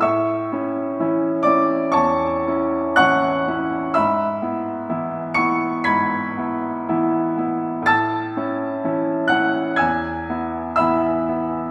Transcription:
\new Staff \with { instrumentName = "Upright piano" } { \time 4/4 \key a \major \tempo 4 = 62 << { <e'' cis''' e'''>4. <d'' d'''>8 <cis'' a'' cis'''>4 <fis'' cis''' fis'''>4 | <e'' b'' e'''>4. <cis''' cis''''>8 <b'' gis''' b'''>2 | <a'' e''' a'''>4. <fis'' fis'''>8 <gis'' e''' gis'''>4 <e'' b'' e'''>8 r8 | } \\ { a,8 <cis' e'>8 <e cis' e'>8 <cis' e'>8 e,8 <cis' e'>8 <e cis' e'>8 <cis' e'>8 | gis,8 <b e'>8 <e b e'>8 <b e'>8 gis,8 <b e'>8 <e b e'>8 <b e'>8 | a,8 <cis' e'>8 <e cis' e'>8 <cis' e'>8 e,8 <b e'>8 <e b e'>8 <b e'>8 | } >> }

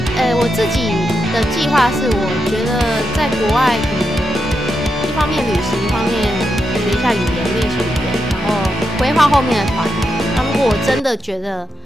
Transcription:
<<
  \new Staff \with { instrumentName = "Lead electric guitar" } { \time 4/4 \key d \lydian \tempo 4 = 175 <fis' fis''>8 <e' e''>4 <e' e''>4 <gis' gis''>4 <fis' fis''>8~ | <fis' fis''>2.~ <fis' fis''>8 r8 | r4. cis''8 d''2 | cis''8 b'8 b'8 d''4 r4 gis''8 |
b''8 cis'''8 gis''8 cis''8 fis''8 gis''8 cis''8 gis'8 | b'8 b'8 r2. | r2. r8 gis''8 | b''8 cis'''8 gis''8 cis''8 fis''8 gis''8 cis''8 gis'8 | }
  \new Staff \with { instrumentName = "Overdriven electric guitar" } { \time 4/4 \key d \lydian <a, e a>8 <a, e>8 <a, e>8 <a, e a>8 <a, e>8 <a, e>8 <a, e>8 <a, e a>8 | <d a d'>8 <d a>8 <d a d'>8 <d a>8 <d a>8 <d a d'>8 <d a>8 <d a>8 | <d fis a d'>8 <d fis a d'>8 <d fis a d'>8 <d fis a d'>8 <d fis a d'>8 <d fis a d'>8 <d fis a d'>8 <d fis a d'>8 | <d fis a d'>8 <d fis a d'>8 <d fis a d'>8 <d fis a d'>8 <d fis a d'>8 <d fis a d'>8 <d fis a d'>8 <d fis a d'>8 |
<b, fis b dis'>8 <b, fis b dis'>8 <b, fis b dis'>8 <b, fis b dis'>8 <b, fis b dis'>8 <b, fis b dis'>8 <b, fis b dis'>8 <b, fis b dis'>8 | <b, fis b dis'>8 <b, fis b dis'>8 <b, fis b dis'>8 <b, fis b dis'>8 <b, fis b dis'>8 <b, fis b dis'>8 <b, fis b dis'>8 <b, fis b dis'>8 | <a, e a cis' e'>8 <a, e a cis' e'>8 <a, e a cis' e'>8 <a, e a cis' e'>8 <a, e a cis' e'>8 <a, e a cis' e'>8 <a, e a cis' e'>8 <a, e a cis' e'>8 | <a, e a cis' e'>8 <a, e a cis' e'>8 <a, e a cis' e'>8 <a, e a cis' e'>8 <a, e a cis' e'>8 <a, e a cis' e'>8 <a, e a cis' e'>8 <a, e a cis' e'>8 | }
  \new Staff \with { instrumentName = "Distorted electric guitar" } { \clef bass \time 4/4 \key d \lydian <a, e a>8 <a, e>8 <a, e>8 <a, e a>8 <a, e>8 <a, e>8 <a, e>8 <a, e a>8 | <d a d'>8 <d a>8 <d a d'>8 <d a>8 <d a>8 <d a d'>8 <d a>8 <d a>8 | <d a d'>8 <d a d'>8 <d a d'>8 <d a d'>8 <d a d'>8 <d a d'>8 <d a d'>8 <d a d'>8 | <d a d'>8 <d a d'>8 <d a d'>8 <d a d'>8 <d a d'>8 <d a d'>8 <d a d'>8 <d a d'>8 |
<b, fis b>8 <b, fis b>8 <b, fis b>8 <b, fis b>8 <b, fis b>8 <b, fis b>8 <b, fis b>8 <b, fis b>8 | <b, fis b>8 <b, fis b>8 <b, fis b>8 <b, fis b>8 <b, fis b>8 <b, fis b>8 <b, fis b>8 <b, fis b>8 | <a, e a>8 <a, e a>8 <a, e a>8 <a, e a>8 <a, e a>8 <a, e a>8 <a, e a>8 <a, e a>8 | <a, e a>8 <a, e a>8 <a, e a>8 <a, e a>8 <a, e a>8 <a, e a>8 <a, e a>8 <a, e a>8 | }
  \new Staff \with { instrumentName = "Picked electric bass" } { \clef bass \time 4/4 \key d \lydian a,,8 a,,8 a,,8 a,,8 a,,8 a,,8 a,,8 a,,8 | d,4 d,8 d8 d,8 a,,8 d,8 d,8 | d,8 d,8 d,8 d,8 d8 d,8 d,8 d,8 | d,8 d,8 d,8 d,8 d8 d,8 d,8 ais,,8 |
b,,8 b,,8 b,,8 b,,8 b,8 b,,8 b,,8 b,,8 | b,,8 b,,8 b,,8 b,,8 b,8 b,,8 b,,8 b,,8 | a,,8 a,,8 a,,8 a,,8 a,8 a,,8 a,,8 a,,8 | a,,8 a,,8 a,,8 a,,8 a,8 a,,8 a,,8 a,,8 | }
  \new DrumStaff \with { instrumentName = "Drums" } \drummode { \time 4/4 <bd cymr>4 <cymr sn>4 <bd cymr>4 <cymr sn>4 | <bd cymr>4 <cymr sn>4 <bd cymr>4 <cymr sn>8 sn8 | <cymc bd>8 sn8 <cymc bd>8 sn8 <cymc bd>8 sn8 <cymc bd>8 sn8 | <cymc bd>8 sn8 <cymc bd>8 sn8 <cymc bd>8 sn8 <cymc bd>8 sn8 |
<cymc bd>8 sn8 <cymc bd>8 sn8 <cymc bd>8 sn8 <cymc bd>8 sn8 | <cymc bd>8 sn8 <cymc bd>8 sn8 <cymc bd>8 sn8 <cymc bd>8 sn8 | <cymc bd>8 sn8 <cymc bd>8 sn8 <cymc bd>8 sn8 <cymc bd>8 sn8 | <cymc bd>8 sn8 <cymc bd>8 sn8 <cymc bd>8 sn8 <cymc bd>8 sn8 | }
>>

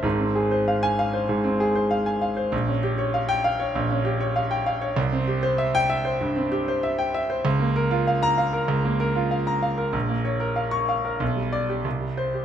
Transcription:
\new Staff \with { instrumentName = "Grand piano" } { \time 4/4 \key f \minor \tempo 4 = 96 << { r4 r16 aes''8 r2 r16 | r4 r16 g''8 r2 r16 | r4 r16 g''8 r2 r16 | r4 r16 bes''8 r2 r16 |
r4 r16 des'''8 r8. d''8 r8 c''8 | } \\ { <aes,, aes,>16 c'16 aes'16 c''16 f''8 f''16 c''16 aes,16 c'16 aes'16 c''16 f''16 aes''16 f''16 c''16 | bes,,16 des'16 g'16 des''16 f''8 f''16 des''16 bes,,16 des'16 g'16 des''16 f''16 g''16 f''16 des''16 | c,16 c'16 g'16 c''16 e''8 e''16 c''16 g,16 c'16 g'16 c''16 e''16 g''16 e''16 c''16 | des,16 bes16 bes'16 f'16 f''8 f''16 bes'16 des,16 bes16 bes'16 f'16 f''16 bes''16 f''16 bes'16 |
bes,,16 bes16 des''16 bes'16 f''8 f''16 bes'16 b,,16 g8 g'16 c,16 g8 g'16 | } >> }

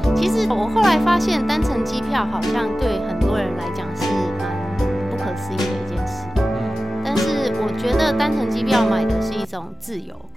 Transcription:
<<
  \new Staff \with { instrumentName = "Felt piano" } { \time 4/4 \key d \major \tempo 4 = 76 << { d''4 fis''4. r4 e''8 | d''8 b''8 a''8 g''4 g''4 fis''8 | g''2 r4 e''4 | } \\ { <a d' fis' b'>4 <a d' fis' b'>4 <a d' fis' b'>4 <a d' fis' a'>4 | <g d' fis' b'>4 <g d' fis' b'>4 <fis g d' b'>4 <fis g d' b'>4 | <a e' g' cis''>4 <a e' g' cis''>4 <a e' g' cis''>4 <a e' g' cis''>4 | } >> }
  \new Staff \with { instrumentName = "Felt piano" } { \clef bass \time 4/4 \key d \major <d, d>1 | <g,, g,>1 | <a,, a,>1 | }
  \new Staff \with { instrumentName = "Harmonium" } { \time 4/4 \key d \major <b a'>1~ | <b a'>1 | g'1 | }
  \new Staff \with { instrumentName = "Harmonium" } { \clef bass \time 4/4 \key d \major <d a>1 | d1 | <e a>1 | }
  \new Staff \with { instrumentName = "Cello" } { \clef bass \time 4/4 \key d \major d,1 | g,1 | a,1 | }
  \new DrumStaff \with { instrumentName = "Drums" } \drummode { \time 4/4 <hh bd>8 hh8 <hh sn>8 hh8 <hh bd>8 hh8 <hh sn>8 <hh bd>8 | <hh bd>8 hh8 <hh sn>8 hh8 <hh bd>8 hh8 <hh sn>8 <hh bd>8 | <hh bd>8 hh8 <hh sn>8 hh8 <hh bd>8 hh8 <hh sn>8 <hh bd>8 | }
>>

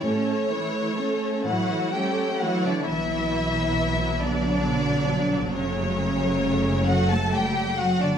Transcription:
<<
  \new Staff \with { instrumentName = "Violin section" } { \time 6/8 \key b \minor \tempo 4. = 45 cis''4. fis''8 g''8 fis''16 d''16 | e''4. d''4. | cis''4. fis''16 a''16 g''8 fis''16 d''16 | }
  \new Staff \with { instrumentName = "Violin section" } { \time 6/8 \key b \minor << { <cis' a'>8 <e' cis''>8 <cis' a'>8 <e' cis''>8 <cis' a'>8 <e' cis''>8 | r2. | r2. | } \\ { r4. fis'8 g'8 fis'16 d'16 | e'4. d'4. | cis'4. fis'16 a'16 g'8 fis'16 d'16 | } >> }
  \new Staff \with { instrumentName = "Viola section" } { \time 6/8 \key b \minor << { cis'8 a8 cis'8 a8 cis'8 a8 | b2. | a2. | } \\ { a8 e8 a8 e8 a8 e8 | fis2.~ | fis2. | } >> }
  \new Staff \with { instrumentName = "Cello section" } { \clef bass \time 6/8 \key b \minor << { r4. fis8 g8 fis16 d16 | e4. d4. | cis4. fis16 a16 g8 fis16 d16 | } \\ { a,4. a,4. | r2. | r2. | } >> }
  \new Staff \with { instrumentName = "Double bass section" } { \clef bass \time 6/8 \key b \minor r2. | b,,2. | fis,,2. | }
>>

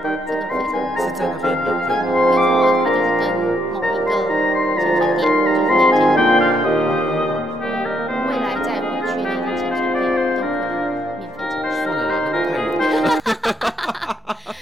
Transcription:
<<
  \new Staff \with { instrumentName = "Oboe" } { \time 2/4 \key ees \major \tempo 4 = 127 g''8 bes''8 c'''8 aes''8 | bes''8 aes''8 f''4 | aes''8 c'''8 d'''8 c'''8 | bes''4 r4 |
bes''8 c'''8 bes''8 c'''8 | bes''8 aes''8 c'''8 bes''8 | c'''8 aes''8 g''8 f''8 | ees''4. r8 |
g'8 bes'8 c''8 aes'8 | bes'8 aes'8 f'8 g'8 | aes'8 c''8 d''8 c''8 | bes'4 r4 |
bes'8 c''8 bes'8 c''8 | bes'8 aes'8 c''8 bes'8 | }
  \new Staff \with { instrumentName = "Flute" } { \time 2/4 \key ees \major bes'8 bes'8 bes'8 bes'8 | aes'8 aes'8 aes'8 aes'8 | c''2 | bes'4. r8 |
bes'4 c''4 | d''4 bes'4 | f'4 f'4 | g'4. r8 |
ees''16 g''16 ees''16 g''16 g''16 e''16 g''16 e''16 | f''16 aes''16 f''16 aes''16 f''16 aes''16 f''16 aes''16 | f''2 | f''4. r8 |
g''4 bes''4 | aes''4 g''4 | }
  \new Staff \with { instrumentName = "Clarinet" } { \time 2/4 \key ees \major ees'8 ees'8 c'8 c'8 | c'8 c'8 c'8 c'8 | c'2 | d'4 f'8 g'8 |
g'4 ees'4 | f'4 ees'4 | c'4 bes4 | bes4. r8 |
bes4 c'4 | d'4 c'4 | f'2 | d'4. r8 |
r4 g'4 | f'4 ees'4 | }
  \new Staff \with { instrumentName = "French horn" } { \clef bass \time 2/4 \key ees \major g8 g8 g8 g8 | f8 f8 f8 f8 | f2 | f4. r8 |
g2 | f4 g4 | f8 ees8 d4 | ees4. r8 |
g16 bes16 g16 bes16 bes16 c'16 bes16 c'16 | aes16 c'16 aes16 c'16 aes16 c'16 aes16 c'16 | c'2 | d'4. r8 |
ees'2 | f'4 ees'4 | }
  \new Staff \with { instrumentName = "Bassoon" } { \clef bass \time 2/4 \key ees \major ees8 ees8 e,8 e,8 | f,8 f,8 f,8 f,8 | aes,2 | bes,4. r8 |
ees,4 ees4 | d,4 ees,4 | aes,4 bes,4 | ees,4. r8 |
ees,4 e,4 | f,4 f,4 | aes,2 | bes,4. r8 |
ees,2 | d,4 ees,4 | }
>>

